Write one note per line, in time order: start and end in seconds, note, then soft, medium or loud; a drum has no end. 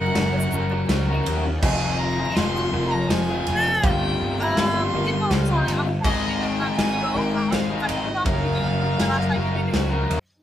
0.00 0.14 F#3 loud
0.00 0.14 C#4 medium
0.00 1.59 C#4 medium
0.00 0.16 F#4 medium
0.00 3.79 G#4 medium
0.00 0.17 A#4 medium
0.00 1.59 A#4 medium
0.00 0.14 C#5 loud
0.00 1.22 F#5 loud
0.15 0.46 F#1 medium
0.15 0.52 F#3 loud
0.15 0.36 C#4 loud
0.15 0.35 F#4 loud
0.15 0.33 A#4 loud
0.15 snare medium
0.15 ride medium
0.35 0.53 C#4 medium
0.35 0.54 F#4 medium
0.35 0.54 A#4 medium
0.52 0.82 F#1 medium
0.52 1.08 F#3 medium
0.52 0.72 C#4 medium
0.52 0.72 F#4 medium
0.52 0.89 A#4 medium
0.52 0.72 A#4 medium
0.73 muted distorted electric guitar stroke soft
0.88 1.19 C#2 medium
0.88 1.62 C5 medium
0.88 snare medium
0.88 ride medium
1.08 1.46 C#4 medium
1.08 1.45 F#4 medium
1.08 1.44 A#4 medium
1.26 1.57 D#2 medium
1.26 ride medium
1.45 muted distorted electric guitar stroke soft
1.62 2.23 F1 loud
1.62 2.37 F3 loud
1.62 2.20 C4 medium
1.62 3.81 D#4 medium
1.62 2.19 F4 loud
1.62 2.17 G#4 loud
1.62 2.36 D#5 medium
1.62 2.00 G#5 loud
1.62 kick loud
1.62 crash loud
1.98 2.37 A#5 loud
2.18 2.37 C4 medium
2.18 2.38 F4 medium
2.18 2.38 G#4 medium
2.35 2.67 F1 medium
2.35 2.73 F3 loud
2.35 2.58 C4 medium
2.35 2.55 F4 loud
2.35 2.54 G#4 loud
2.35 2.93 C6 loud
2.35 snare loud
2.35 ride medium
2.55 2.75 C4 medium
2.55 2.75 F4 medium
2.55 2.75 G#4 medium
2.72 3.03 F1 medium
2.72 3.29 F3 medium
2.72 2.94 C4 medium
2.72 3.09 A#4 medium
2.76 2.93 F4 medium
2.76 2.92 G#4 medium
2.91 3.11 A#5 loud
2.91 muted distorted electric guitar stroke medium
3.09 3.40 F1 medium
3.09 3.83 C5 loud
3.09 3.83 G#5 loud
3.09 snare medium
3.09 ride medium
3.29 3.67 C4 medium
3.29 3.66 F4 medium
3.29 3.66 G#4 medium
3.47 3.78 F1 medium
3.47 ride medium
3.67 muted distorted electric guitar stroke medium
3.82 4.14 G1 medium
3.82 4.57 G3 medium
3.82 6.01 F4 medium
3.82 4.57 F5 loud
3.82 4.42 G5 loud
3.82 kick loud
3.82 ride medium
3.86 4.42 C4 loud
3.86 4.39 F4 medium
3.86 4.39 G4 loud
4.20 4.51 G1 medium
4.39 4.58 C4 medium
4.39 4.58 F4 medium
4.39 4.59 G4 medium
4.39 4.60 A#5 loud
4.57 4.88 G1 loud
4.57 4.92 G3 loud
4.57 4.77 C4 loud
4.57 4.76 F4 loud
4.57 4.75 G4 loud
4.57 5.68 C6 loud
4.57 snare loud
4.57 ride medium
4.76 4.93 C4 medium
4.76 4.94 F4 medium
4.76 4.95 G4 medium
4.93 5.24 G1 medium
4.93 5.49 G3 medium
4.93 5.13 C4 medium
4.93 5.12 F4 medium
4.93 5.12 G4 medium
4.93 5.31 A#4 medium
5.13 muted distorted electric guitar stroke medium
5.30 5.61 C#2 medium
5.30 6.04 C5 medium
5.30 snare medium
5.30 ride medium
5.49 5.86 C4 medium
5.49 5.86 F4 medium
5.49 5.86 G4 medium
5.67 5.98 G1 loud
5.67 ride medium
5.87 muted distorted electric guitar stroke soft
6.02 6.66 G#1 loud
6.02 6.77 G#3 medium
6.02 6.62 C4 medium
6.02 6.60 D#4 medium
6.02 8.22 G#4 medium
6.02 6.42 D#5 loud
6.02 6.78 D#5 medium
6.02 kick loud
6.02 crash loud
6.07 6.59 G#4 loud
6.41 6.78 G5 loud
6.60 6.79 C4 medium
6.60 6.79 D#4 medium
6.60 6.80 G#4 medium
6.77 7.09 G#1 medium
6.77 7.13 G#3 loud
6.77 6.98 C4 loud
6.77 6.97 D#4 loud
6.77 7.16 G#5 loud
6.77 snare medium
6.77 ride medium
6.81 6.96 G#4 loud
6.97 7.14 C4 medium
6.97 7.15 D#4 medium
6.97 7.16 G#4 medium
7.14 7.46 G#1 loud
7.14 7.70 G#3 medium
7.14 7.34 C4 medium
7.14 7.33 D#4 loud
7.14 7.32 G#4 medium
7.14 7.52 A#4 medium
7.14 7.53 G5 loud
7.34 muted distorted electric guitar stroke medium
7.51 7.83 G#1 medium
7.51 8.25 C5 medium
7.51 7.91 F5 loud
7.51 snare loud
7.51 ride medium
7.70 8.07 C4 medium
7.70 8.06 D#4 medium
7.70 8.06 G#4 medium
7.89 8.20 G#1 medium
7.89 8.25 D#5 medium
7.89 ride medium
8.07 muted distorted electric guitar stroke medium
8.25 8.56 F#1 loud
8.25 8.98 F#3 medium
8.25 8.83 C#4 loud
8.25 8.81 F#4 loud
8.25 10.20 G#4 medium
8.25 8.80 A#4 medium
8.25 8.99 C#5 loud
8.25 10.06 F5 loud
8.25 kick loud
8.25 ride medium
8.63 8.93 F#1 loud
8.81 8.99 C#4 medium
8.81 8.99 F#4 medium
8.81 9.00 A#4 medium
8.99 9.30 F#1 medium
8.99 9.35 F#3 loud
8.99 9.19 C#4 loud
8.99 9.18 F#4 loud
8.99 9.16 A#4 loud
8.99 snare medium
8.99 ride medium
9.18 9.36 C#4 medium
9.18 9.37 F#4 medium
9.18 9.37 A#4 medium
9.36 9.67 F#1 medium
9.36 9.91 F#3 medium
9.36 9.55 C#4 medium
9.36 9.55 F#4 medium
9.36 9.73 A#4 medium
9.36 9.55 A#4 medium
9.56 muted distorted electric guitar stroke medium
9.72 10.04 C#2 medium
9.72 10.20 C5 medium
9.72 snare medium
9.72 ride medium
9.91 10.20 C#4 medium
9.91 10.20 F#4 medium
9.91 10.20 A#4 medium
10.10 10.20 D#2 loud
10.10 ride medium